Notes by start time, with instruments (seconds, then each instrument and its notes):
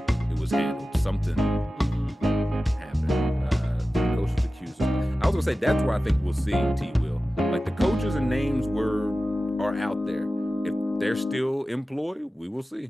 0.08 fingered electric bass A#1, kick, cross-stick, closed hi-hat
0.36 tonewheel organ C#3, closed hi-hat
0.51 clean electric guitar G#3 C#4 F4 G#4, tonewheel organ G#3 C#4 F4, upright piano F4 G#4 C#5 F5, closed hi-hat
0.79 tonewheel organ C#3, closed hi-hat
0.95 fingered electric bass G#1, kick, closed hi-hat
1.22 tonewheel organ G#2 D#3, closed hi-hat
1.36 fingered electric bass G#1, tonewheel organ G#3 C4 D#4, clean electric guitar G#3 C4 D#4 G#4, upright piano D#4 G#4 C5 D#5, closed hi-hat
1.64 tonewheel organ G#2 D#3
1.80 fingered electric bass A#1, kick, cross-stick, closed hi-hat
2.07 tonewheel organ G#2 D#3, cross-stick, closed hi-hat
2.21 fingered electric bass G#1, tonewheel organ G#3 C4 D#4, clean electric guitar G#3 C4 D#4 G#4, upright piano D#4 G#4 C5 D#5, closed hi-hat
2.50 tonewheel organ G#2 D#3, clean electric guitar C4 D#4 G#4
2.54 clean electric guitar G#3
2.66 kick, closed hi-hat
2.93 tonewheel organ D#2 A#2, fingered electric bass D#2, closed hi-hat
3.07 fingered electric bass C2, tonewheel organ F#3 A#3 D#4, clean electric guitar F#3 A#3 D#4 F#4, upright piano D#4 F#4 A#4 D#5, closed hi-hat
3.36 tonewheel organ D#2 A#2, upright piano A#4 D#5
3.51 fingered electric bass A#1, kick, cross-stick, closed hi-hat
3.80 tonewheel organ D#2 A#2, closed hi-hat
3.94 fingered electric bass A#1, tonewheel organ F#3 A#3 D#4, clean electric guitar F#3 A#3 D#4 F#4, upright piano D#4 F#4 A#4 D#5, cross-stick, closed hi-hat
4.24 tonewheel organ D#2 A#2
4.38 kick, closed hi-hat
4.66 tonewheel organ C3, closed hi-hat
4.80 fingered electric bass C2, clean electric guitar G3 C4 D#4 G4, tonewheel organ G3 C4 D#4, upright piano D#4 G4 C5 D#5, closed hi-hat
5.09 tonewheel organ C3
5.24 fingered electric bass D#2, kick, cross-stick, closed hi-hat
5.52 tonewheel organ C3, cross-stick, closed hi-hat
5.66 fingered electric bass C2, clean electric guitar G3 C4 D#4 G4, tonewheel organ G3 C4 D#4, upright piano D#4 G4 C5 D#5, closed hi-hat
5.94 tonewheel organ C3
6.10 fingered electric bass C#2, kick, high tom
6.37 tonewheel organ C#3, high tom
6.52 fingered electric bass C2, clean electric guitar F3 G#3 C#4 F4, tonewheel organ G#3 C#4 F4, upright piano F4 G#4 C#5 F5
6.80 tonewheel organ C#3, upright piano C#5 F5, mid tom
6.95 fingered electric bass A#1, kick, mid tom
7.24 tonewheel organ C#3
7.37 clean electric guitar F3 G#3 C#4 F4, tonewheel organ G#3 C#4 F4, upright piano F4 G#4 C#5 F5, floor tom
7.65 tonewheel organ C#3, floor tom
7.79 fingered electric bass G#1, clean electric guitar G#3 C4 D#4, tonewheel organ G#3 C4 D#4, upright piano D#4 G#4 C5 D#5, kick, snare, splash
7.84 clean electric guitar G#4